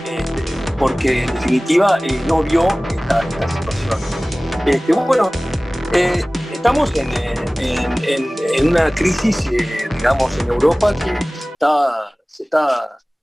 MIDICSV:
0, 0, Header, 1, 5, 480
1, 0, Start_track
1, 0, Tempo, 405405
1, 794, Time_signature, 4, 2, 24, 8
1, 13675, End_track
2, 0, Start_track
2, 0, Title_t, "Supersaw synth"
2, 0, Program_c, 0, 81
2, 0, Note_on_c, 0, 52, 87
2, 0, Note_on_c, 0, 64, 82
2, 0, Note_on_c, 0, 67, 79
2, 0, Note_on_c, 0, 71, 96
2, 783, Note_off_c, 0, 71, 0
2, 794, Note_on_c, 0, 74, 95
2, 4622, Note_off_c, 0, 74, 0
2, 4635, Note_on_c, 0, 71, 99
2, 8462, Note_off_c, 0, 71, 0
2, 8473, Note_on_c, 0, 74, 98
2, 12301, Note_off_c, 0, 74, 0
2, 12314, Note_on_c, 0, 71, 98
2, 13675, Note_off_c, 0, 52, 0
2, 13675, Note_off_c, 0, 64, 0
2, 13675, Note_off_c, 0, 67, 0
2, 13675, Note_off_c, 0, 71, 0
2, 13675, End_track
3, 0, Start_track
3, 0, Title_t, "Wobble bass"
3, 0, Program_c, 1, 39
3, 794, Note_on_c, 1, 28, 102
3, 1257, Note_off_c, 1, 28, 0
3, 1515, Note_on_c, 1, 35, 97
3, 1737, Note_off_c, 1, 35, 0
3, 3194, Note_on_c, 1, 29, 98
3, 3543, Note_off_c, 1, 29, 0
3, 3804, Note_on_c, 1, 28, 97
3, 4023, Note_off_c, 1, 28, 0
3, 4044, Note_on_c, 1, 40, 97
3, 4263, Note_off_c, 1, 40, 0
3, 4634, Note_on_c, 1, 28, 99
3, 5096, Note_off_c, 1, 28, 0
3, 5354, Note_on_c, 1, 35, 96
3, 5576, Note_off_c, 1, 35, 0
3, 7035, Note_on_c, 1, 29, 96
3, 7384, Note_off_c, 1, 29, 0
3, 8474, Note_on_c, 1, 28, 104
3, 8936, Note_off_c, 1, 28, 0
3, 9194, Note_on_c, 1, 35, 97
3, 9417, Note_off_c, 1, 35, 0
3, 10874, Note_on_c, 1, 29, 96
3, 11224, Note_off_c, 1, 29, 0
3, 12314, Note_on_c, 1, 28, 99
3, 12777, Note_off_c, 1, 28, 0
3, 13034, Note_on_c, 1, 35, 98
3, 13256, Note_off_c, 1, 35, 0
3, 13675, End_track
4, 0, Start_track
4, 0, Title_t, "Detuned saw bass"
4, 0, Program_c, 2, 39
4, 205, Note_on_c, 2, 28, 97
4, 777, Note_off_c, 2, 28, 0
4, 1275, Note_on_c, 2, 28, 97
4, 1497, Note_off_c, 2, 28, 0
4, 2474, Note_on_c, 2, 28, 96
4, 2936, Note_off_c, 2, 28, 0
4, 2954, Note_on_c, 2, 28, 96
4, 3177, Note_off_c, 2, 28, 0
4, 3564, Note_on_c, 2, 28, 99
4, 3783, Note_off_c, 2, 28, 0
4, 4284, Note_on_c, 2, 28, 97
4, 4504, Note_off_c, 2, 28, 0
4, 4525, Note_on_c, 2, 28, 94
4, 4617, Note_off_c, 2, 28, 0
4, 5114, Note_on_c, 2, 28, 97
4, 5336, Note_off_c, 2, 28, 0
4, 6314, Note_on_c, 2, 28, 96
4, 6776, Note_off_c, 2, 28, 0
4, 6794, Note_on_c, 2, 28, 96
4, 7016, Note_off_c, 2, 28, 0
4, 7883, Note_on_c, 2, 28, 96
4, 8456, Note_off_c, 2, 28, 0
4, 8953, Note_on_c, 2, 28, 98
4, 9176, Note_off_c, 2, 28, 0
4, 10154, Note_on_c, 2, 28, 99
4, 10616, Note_off_c, 2, 28, 0
4, 10633, Note_on_c, 2, 28, 92
4, 10856, Note_off_c, 2, 28, 0
4, 11725, Note_on_c, 2, 28, 96
4, 12184, Note_off_c, 2, 28, 0
4, 12205, Note_on_c, 2, 31, 97
4, 12297, Note_off_c, 2, 31, 0
4, 12795, Note_on_c, 2, 28, 98
4, 13017, Note_off_c, 2, 28, 0
4, 13675, End_track
5, 0, Start_track
5, 0, Title_t, "Drums"
5, 74, Note_on_c, 9, 42, 57
5, 192, Note_off_c, 9, 42, 0
5, 314, Note_on_c, 9, 42, 75
5, 432, Note_off_c, 9, 42, 0
5, 444, Note_on_c, 9, 42, 36
5, 445, Note_on_c, 9, 36, 61
5, 554, Note_on_c, 9, 46, 88
5, 562, Note_off_c, 9, 42, 0
5, 563, Note_off_c, 9, 36, 0
5, 673, Note_off_c, 9, 46, 0
5, 794, Note_on_c, 9, 36, 117
5, 794, Note_on_c, 9, 42, 81
5, 913, Note_off_c, 9, 36, 0
5, 913, Note_off_c, 9, 42, 0
5, 1034, Note_on_c, 9, 42, 55
5, 1153, Note_off_c, 9, 42, 0
5, 1164, Note_on_c, 9, 42, 36
5, 1165, Note_on_c, 9, 36, 57
5, 1274, Note_off_c, 9, 42, 0
5, 1274, Note_on_c, 9, 42, 80
5, 1283, Note_off_c, 9, 36, 0
5, 1393, Note_off_c, 9, 42, 0
5, 1514, Note_on_c, 9, 42, 51
5, 1633, Note_off_c, 9, 42, 0
5, 1754, Note_on_c, 9, 38, 115
5, 1754, Note_on_c, 9, 42, 79
5, 1872, Note_off_c, 9, 38, 0
5, 1872, Note_off_c, 9, 42, 0
5, 1994, Note_on_c, 9, 42, 60
5, 2112, Note_off_c, 9, 42, 0
5, 2234, Note_on_c, 9, 42, 78
5, 2352, Note_off_c, 9, 42, 0
5, 2365, Note_on_c, 9, 42, 36
5, 2474, Note_on_c, 9, 46, 95
5, 2483, Note_off_c, 9, 42, 0
5, 2592, Note_off_c, 9, 46, 0
5, 2714, Note_on_c, 9, 36, 115
5, 2714, Note_on_c, 9, 42, 81
5, 2832, Note_off_c, 9, 36, 0
5, 2833, Note_off_c, 9, 42, 0
5, 2955, Note_on_c, 9, 42, 55
5, 3073, Note_off_c, 9, 42, 0
5, 3085, Note_on_c, 9, 42, 37
5, 3194, Note_off_c, 9, 42, 0
5, 3194, Note_on_c, 9, 42, 83
5, 3312, Note_off_c, 9, 42, 0
5, 3434, Note_on_c, 9, 36, 107
5, 3434, Note_on_c, 9, 42, 53
5, 3552, Note_off_c, 9, 36, 0
5, 3552, Note_off_c, 9, 42, 0
5, 3674, Note_on_c, 9, 38, 113
5, 3674, Note_on_c, 9, 42, 84
5, 3674, Note_on_c, 9, 48, 62
5, 3793, Note_off_c, 9, 38, 0
5, 3793, Note_off_c, 9, 42, 0
5, 3793, Note_off_c, 9, 48, 0
5, 3804, Note_on_c, 9, 48, 58
5, 3914, Note_on_c, 9, 42, 61
5, 3923, Note_off_c, 9, 48, 0
5, 4033, Note_off_c, 9, 42, 0
5, 4044, Note_on_c, 9, 47, 67
5, 4154, Note_off_c, 9, 47, 0
5, 4154, Note_on_c, 9, 42, 79
5, 4154, Note_on_c, 9, 47, 86
5, 4272, Note_off_c, 9, 42, 0
5, 4272, Note_off_c, 9, 47, 0
5, 4284, Note_on_c, 9, 36, 59
5, 4284, Note_on_c, 9, 42, 37
5, 4394, Note_on_c, 9, 45, 99
5, 4394, Note_on_c, 9, 46, 96
5, 4403, Note_off_c, 9, 36, 0
5, 4403, Note_off_c, 9, 42, 0
5, 4512, Note_off_c, 9, 45, 0
5, 4512, Note_off_c, 9, 46, 0
5, 4524, Note_on_c, 9, 45, 88
5, 4634, Note_on_c, 9, 36, 121
5, 4634, Note_on_c, 9, 42, 87
5, 4634, Note_on_c, 9, 49, 80
5, 4642, Note_off_c, 9, 45, 0
5, 4752, Note_off_c, 9, 36, 0
5, 4752, Note_off_c, 9, 42, 0
5, 4752, Note_off_c, 9, 49, 0
5, 4874, Note_on_c, 9, 42, 57
5, 4993, Note_off_c, 9, 42, 0
5, 5004, Note_on_c, 9, 36, 63
5, 5005, Note_on_c, 9, 42, 38
5, 5114, Note_off_c, 9, 42, 0
5, 5114, Note_on_c, 9, 42, 87
5, 5123, Note_off_c, 9, 36, 0
5, 5233, Note_off_c, 9, 42, 0
5, 5355, Note_on_c, 9, 42, 56
5, 5473, Note_off_c, 9, 42, 0
5, 5594, Note_on_c, 9, 38, 122
5, 5594, Note_on_c, 9, 42, 86
5, 5713, Note_off_c, 9, 38, 0
5, 5713, Note_off_c, 9, 42, 0
5, 5834, Note_on_c, 9, 42, 64
5, 5952, Note_off_c, 9, 42, 0
5, 6074, Note_on_c, 9, 42, 85
5, 6192, Note_off_c, 9, 42, 0
5, 6204, Note_on_c, 9, 42, 39
5, 6314, Note_on_c, 9, 46, 98
5, 6322, Note_off_c, 9, 42, 0
5, 6433, Note_off_c, 9, 46, 0
5, 6553, Note_on_c, 9, 42, 83
5, 6554, Note_on_c, 9, 36, 124
5, 6672, Note_off_c, 9, 36, 0
5, 6672, Note_off_c, 9, 42, 0
5, 6794, Note_on_c, 9, 42, 59
5, 6912, Note_off_c, 9, 42, 0
5, 6924, Note_on_c, 9, 42, 38
5, 7033, Note_off_c, 9, 42, 0
5, 7033, Note_on_c, 9, 42, 87
5, 7152, Note_off_c, 9, 42, 0
5, 7274, Note_on_c, 9, 36, 113
5, 7274, Note_on_c, 9, 42, 56
5, 7392, Note_off_c, 9, 36, 0
5, 7392, Note_off_c, 9, 42, 0
5, 7514, Note_on_c, 9, 38, 125
5, 7514, Note_on_c, 9, 42, 82
5, 7633, Note_off_c, 9, 38, 0
5, 7633, Note_off_c, 9, 42, 0
5, 7753, Note_on_c, 9, 42, 63
5, 7872, Note_off_c, 9, 42, 0
5, 7994, Note_on_c, 9, 42, 82
5, 8113, Note_off_c, 9, 42, 0
5, 8124, Note_on_c, 9, 36, 62
5, 8125, Note_on_c, 9, 42, 39
5, 8234, Note_on_c, 9, 46, 91
5, 8242, Note_off_c, 9, 36, 0
5, 8243, Note_off_c, 9, 42, 0
5, 8352, Note_off_c, 9, 46, 0
5, 8474, Note_on_c, 9, 36, 127
5, 8474, Note_on_c, 9, 42, 87
5, 8592, Note_off_c, 9, 36, 0
5, 8593, Note_off_c, 9, 42, 0
5, 8714, Note_on_c, 9, 42, 55
5, 8832, Note_off_c, 9, 42, 0
5, 8844, Note_on_c, 9, 36, 63
5, 8844, Note_on_c, 9, 42, 37
5, 8954, Note_off_c, 9, 42, 0
5, 8954, Note_on_c, 9, 42, 84
5, 8962, Note_off_c, 9, 36, 0
5, 9072, Note_off_c, 9, 42, 0
5, 9194, Note_on_c, 9, 42, 55
5, 9313, Note_off_c, 9, 42, 0
5, 9434, Note_on_c, 9, 38, 127
5, 9434, Note_on_c, 9, 42, 83
5, 9553, Note_off_c, 9, 38, 0
5, 9553, Note_off_c, 9, 42, 0
5, 9674, Note_on_c, 9, 42, 63
5, 9793, Note_off_c, 9, 42, 0
5, 9914, Note_on_c, 9, 42, 80
5, 10033, Note_off_c, 9, 42, 0
5, 10045, Note_on_c, 9, 42, 38
5, 10154, Note_on_c, 9, 46, 87
5, 10164, Note_off_c, 9, 42, 0
5, 10273, Note_off_c, 9, 46, 0
5, 10394, Note_on_c, 9, 36, 124
5, 10395, Note_on_c, 9, 42, 80
5, 10512, Note_off_c, 9, 36, 0
5, 10513, Note_off_c, 9, 42, 0
5, 10634, Note_on_c, 9, 42, 55
5, 10753, Note_off_c, 9, 42, 0
5, 10765, Note_on_c, 9, 42, 35
5, 10875, Note_off_c, 9, 42, 0
5, 10875, Note_on_c, 9, 42, 83
5, 10993, Note_off_c, 9, 42, 0
5, 11114, Note_on_c, 9, 36, 112
5, 11114, Note_on_c, 9, 42, 51
5, 11233, Note_off_c, 9, 36, 0
5, 11233, Note_off_c, 9, 42, 0
5, 11354, Note_on_c, 9, 38, 127
5, 11354, Note_on_c, 9, 42, 81
5, 11473, Note_off_c, 9, 38, 0
5, 11473, Note_off_c, 9, 42, 0
5, 11594, Note_on_c, 9, 42, 61
5, 11712, Note_off_c, 9, 42, 0
5, 11835, Note_on_c, 9, 42, 80
5, 11953, Note_off_c, 9, 42, 0
5, 11965, Note_on_c, 9, 36, 61
5, 11965, Note_on_c, 9, 42, 38
5, 12074, Note_on_c, 9, 46, 89
5, 12083, Note_off_c, 9, 36, 0
5, 12083, Note_off_c, 9, 42, 0
5, 12192, Note_off_c, 9, 46, 0
5, 12314, Note_on_c, 9, 36, 123
5, 12314, Note_on_c, 9, 42, 77
5, 12432, Note_off_c, 9, 42, 0
5, 12433, Note_off_c, 9, 36, 0
5, 12554, Note_on_c, 9, 42, 52
5, 12673, Note_off_c, 9, 42, 0
5, 12684, Note_on_c, 9, 36, 61
5, 12684, Note_on_c, 9, 42, 36
5, 12795, Note_off_c, 9, 42, 0
5, 12795, Note_on_c, 9, 42, 78
5, 12803, Note_off_c, 9, 36, 0
5, 12913, Note_off_c, 9, 42, 0
5, 13034, Note_on_c, 9, 42, 51
5, 13152, Note_off_c, 9, 42, 0
5, 13273, Note_on_c, 9, 38, 123
5, 13273, Note_on_c, 9, 42, 78
5, 13392, Note_off_c, 9, 38, 0
5, 13392, Note_off_c, 9, 42, 0
5, 13514, Note_on_c, 9, 42, 58
5, 13632, Note_off_c, 9, 42, 0
5, 13675, End_track
0, 0, End_of_file